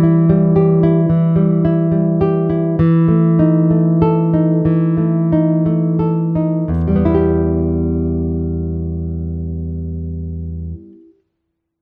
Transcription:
nylon-string guitar
Already playing: E3 G3
0.03 E4
0.29 G3
0.56 G4
0.83 E4
1.09 E3
1.36 G3
1.65 E4
1.92 G3
2.21 G4
2.50 E4
2.79 E3
3.08 A3
3.39 D#4
3.70 A3
4.02 A4
4.34 D#4
4.65 E3
4.97 A3
5.32 D#4
5.66 A3
5.99 A4
6.35 D#4
6.68 E2
6.87 G3
6.96 B3
7.05 E4
7.14 G4

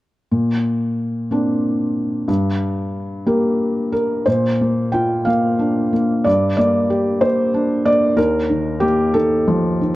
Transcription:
felt piano
0.31 A#2
1.31 A#3 C4 D4
2.28 G2
3.26 A#3 G4 A#4
3.92 A#4
4.26 A#2 C5
4.61 A#3
4.92 F4 G5
5.25 A#3 F5
5.59 D4
5.93 A#3
6.24 G2 D5
6.57 A#3 D5
6.90 G4
7.21 A#3 C5
7.54 D4
7.85 A#3 D5
8.17 D#2 A#4
8.50 D#3
8.80 A#3 G4
9.14 D#3 A4
9.48 F3
9.81 D#3

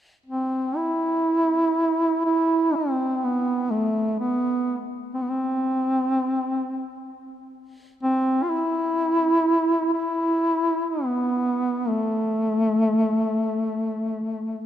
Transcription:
duduk
0.26 C4
0.77 E4
2.25 E4
2.75 C4
3.24 B3
3.71 A3
4.20 B3
5.14 C4
5.22 B3
5.29 C4
8.03 C4
8.43 F4
8.50 E4
9.93 E4
10.91 B3
11.88 A3

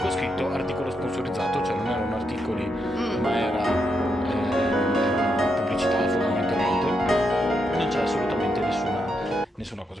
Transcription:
grand piano
0.00 F#1 F#2 A#4 F#5
0.36 F#3 C#4 A#4
0.67 F#3 C#4 A#4
0.98 F#3 C#4 A#4
1.27 F#3 C#4 A#4
1.39 B4 G#5
1.59 F#3 C#4 A#4
1.86 D#2 B4 F#5
2.21 F#3 B3 D#4
2.53 F#3 B3 D#4
2.83 F#3 B3 D#4
3.12 F#3 B3 D#4
3.24 G#4 F5
3.41 F#3 B3 D#4
3.64 F1 F2 F#4 D#5
3.98 G#3 B3 C#4
4.26 G#3 B3 C#4
4.52 G#3 B3 C#4 F4 C#5
4.73 D#4 B4
4.84 G#3 B3 C#4
4.95 F4 C#5
5.12 G#3 B3 C#4
5.18 G#4 F5
5.39 F#2 F#4 D#5
5.71 F#3 A#3 C#4
5.82 F4 C#5
5.99 F#3 A#3 C#4
6.21 F#4 D#5
6.29 F#3 A#3 C#4
6.35 F5
6.43 F#5
6.53 F#3 A#3 C#4 G#5
6.59 A#5
6.65 B5
6.73 A#5
6.81 F#3 A#3 C#4 G#5
6.89 F#5
7.00 F5
7.06 B1 D#5
7.10 G#4
7.30 A#4 F#5
7.41 D#3 G#3 B3
7.50 G#4 F5
7.69 D#3 G#3 B3
7.73 A#4 F#5
7.95 D#3 G#3 B3 G#4 F5
8.17 F#4 D#5
8.27 D#3 G#3 B3
8.40 A#4 F#5
8.58 D#3 G#3 B3
8.62 G#4 F5
8.86 B1 A#4 F#5
9.08 C#5 A#5
9.20 D#3 G#3 B3
9.31 B4 G#5

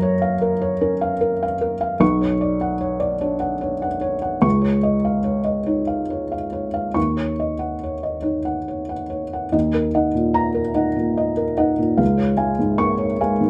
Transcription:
felt piano
Already playing: F#2 A#4 A#5
0.02 C#5
0.22 F5
0.42 A#4
0.62 C#5
0.81 C#4 A#4
1.01 F5
1.21 A#4
1.43 F5
1.61 A#4
1.81 F5
2.00 B1 C#6
2.21 C#5
2.41 D5
2.61 F#5
2.81 C#5
3.00 D5
3.21 D4 C#5
3.40 F#5
3.61 C#5
3.82 F#5
4.01 C#5
4.22 F#5
4.42 C#2 C#6
4.61 C#5
4.83 D#5
5.05 F5
5.24 C#5
5.44 D#5
5.66 D#4 C#5
5.87 F5
6.10 C#5
6.32 F5
6.53 C#5
6.74 F5
6.94 D#2 C#6
7.17 C#5
7.40 D#5
7.59 F#5
7.83 C#5
8.03 D#5
8.22 D#4 C#5
8.45 F#5
8.68 C#5
8.89 F#5
9.10 C#5
9.33 F#5
9.52 D#2 D#5
9.74 A#4
9.94 D#4 D#5 F#5
10.15 A#2
10.34 A#5
10.54 A#4
10.74 D#4 D#5 F#5
10.96 A#2
11.17 D#5
11.37 A#4
11.57 D#4 D#5 F#5
11.78 A#2
11.97 C#2 F5
12.17 C#5
12.37 G#3 F5 G#5
12.59 G#2
12.78 A#3 C#6
12.98 C#5
13.21 G#3 F5 G#5
13.41 G#2

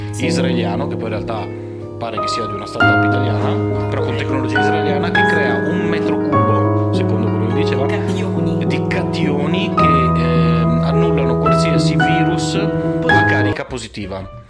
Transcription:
grand piano
Already playing: G#2 G#5
0.22 F3 B3 D#4 B4
2.17 D#5 D#6
2.80 G#2 F5 F6
3.12 D#4
3.41 G#3
3.70 D#4
3.99 A#4
4.29 D#4
4.55 G#3 F#5 F#6
4.88 F#3
5.15 G#3 G#5 G#6
5.47 D#4
5.77 G#3
6.05 D#4
6.32 G#2 C#5 C#6
6.64 E4
6.94 F#3
7.23 E4
7.52 G#4
7.80 E4
8.08 F#3
8.37 E3
8.66 F#3
8.95 E4
9.23 F#3
9.52 E4
9.77 E2 D#5 D#6
10.07 E4
10.36 E3
10.63 E4
10.92 G#4
11.20 E4
11.46 E3 E5 E6
11.75 D#3
12.00 E3 F#5 F#6
12.29 E4
12.55 E3
12.84 E4
13.09 G#2 G#5 G#6
13.40 D#4

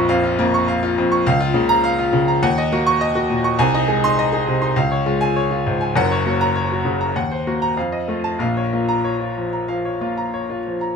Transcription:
grand piano
Already playing: A#1 F2 A#3 F4 F5 C#6
0.09 F2 F5
0.24 F4
0.39 F2 A#3
0.54 C#6
0.68 F5
0.83 F4
0.98 F2
1.12 C#6
1.27 C#2 F5
1.41 F4
1.54 C#3 A#3
1.69 A#5
1.84 F5
1.99 F4
2.13 C#3
2.28 A#5
2.43 D#2 F#5
2.58 D#5
2.72 A#3 F#4
2.87 C#6
3.01 D#5
3.15 F#4
3.30 A#2
3.44 C#6
3.59 C2 G#5
3.74 D#4 D#5
3.88 G#3 G#4
4.04 D#4 C6
4.19 D#5
4.33 D#4 G#4
4.47 C3
4.62 D#4 C6
4.76 C#2 F5
4.91 C#5
5.06 G#3 F4
5.21 G#5
5.36 C#5
5.51 F4
5.66 G#2
5.81 G#5
5.96 F#1 F#2 F#5
6.11 C#5
6.26 A#3 F#4
6.41 A#5
6.55 C#5
6.72 F#4
6.85 C#3
7.01 A#5
7.16 D#2 F#5
7.31 C5
7.47 A#3 F#4
7.62 A#5
7.77 F2 F5
7.92 D#5
8.08 A3 F4
8.24 A5
8.39 A#1 A#2 F5
8.57 C#5
8.73 A#3 F4
8.89 A#5
9.04 C#5
9.20 F4
9.37 F3
9.53 A#5
9.68 F3 F5
9.85 C#5
10.01 A#3 F4
10.18 A#5
10.34 C#5
10.50 F4
10.67 F3
10.81 A#5

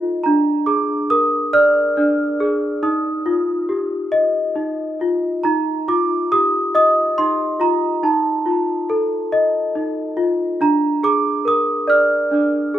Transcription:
celesta
Already playing: D#4 F4 A4 D#5
0.24 D4 A#5
0.66 G#4 D6
1.10 A#4 D#6
1.53 D5 F6
1.97 D4
2.40 G#4
2.83 D#4 D#6
3.26 F4
3.69 G4
4.12 D#5
4.56 D#4
5.01 F4
5.43 D#4 A#5
5.88 F4 D6
6.32 G4 D#6
6.75 D#5 D#6
7.18 D#4 C6
7.60 F4 A#5
8.03 D#4 A5
8.46 F4
8.90 A4
9.32 D#5
9.75 D#4
10.17 F4
10.61 D4 A#5
11.03 G#4 D6
11.45 A#4 D#6
11.87 D5 F6
12.32 D4
12.74 G#4

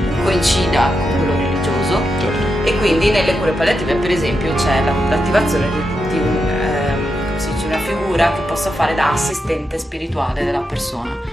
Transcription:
pipe organ
0.10 F#1 F#2 D#3 A#3 C#4 D#5 F#5 A#5
1.18 G#5
1.55 C#5 D#5 F#5
2.27 F#1 F#2 D#3 G#3 C4 G#4 C5 D#5
3.01 G#4 C5 D#5
4.48 F1 F2 F3 G#3 C#4 F4 G#4
5.23 F4 G#4 C5
5.78 C#5
5.96 F#1 F#2 D#3 F#3 A#3 D#4 F#4 A#4
6.72 G#1 G#2 D#3 G#3 C#4 D#4 A#4
7.49 C#4 D#4 G#4
8.26 G#1 G#2 D#3 G#3 C4
9.03 C#3 F3 G#3 C#4 F4 G#4 C#5

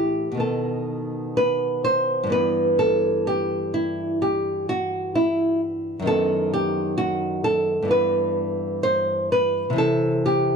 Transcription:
nylon-string guitar
Already playing: A2 E3 C4 G4
0.32 B2 D#3
0.37 B3 A4
1.37 B4
1.85 C5
2.23 G2 E3
2.30 B3 B4
2.79 A4
3.27 G4
3.74 E4
4.22 G4
4.69 F#4
5.15 E4
5.99 F#2 D#3
6.05 B3 A4
6.54 G4
6.98 F#4
7.44 A4
7.82 G2 E3
7.88 B3 B4
8.83 C5
9.32 B4
9.70 C3 E3
9.76 C4 A4
10.26 G4

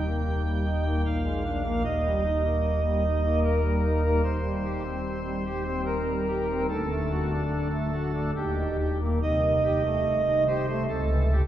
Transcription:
pipe organ
Already playing: D#1 D#2 G5
0.06 A#3
0.46 G3
0.66 D#4
0.86 A#3
1.05 A#1 A#2 F5
1.24 G#3
1.44 D4
1.64 A#3
1.84 D#1 D#2 D#5
2.04 G3
2.24 D#4
2.44 A#3
2.85 G3
3.04 D#4
3.25 A#3
3.44 A#4
3.64 G3
3.84 D#4
4.04 A#3
4.23 D#1 D#2 C5
4.43 G3
4.64 G4
4.84 C4
5.25 G3
5.45 G4
5.65 C4
5.86 A#4
6.07 G3
6.28 G4
6.49 C4
6.70 D1 D2 A4
6.91 A3
7.11 F#4
7.31 D4
7.72 A3
7.93 F#4
8.14 D4
8.35 D#1 D#2 G4
8.56 D#3
8.79 G4
9.01 A#3
9.23 C1 C2 D#5
9.44 D#3
9.64 G4
9.85 A3
10.26 D#3
10.47 G4 C5
10.69 A3
10.89 C#1 C#2 A4
11.11 E3
11.32 G4

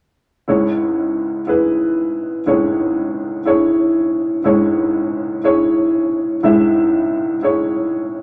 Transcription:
upright piano
0.48 C#2 G#2 E4 G#4 C#5
1.47 E4 G#4 B4
2.46 C#2 G#2 E4 G#4 C#5
3.45 E4 G#4 C#5
4.44 C#2 G#2 E4 G#4 C#5
5.44 E4 G#4 C#5
6.43 C#2 G#2 E4 G#4 E5
7.42 E4 G#4 C#5

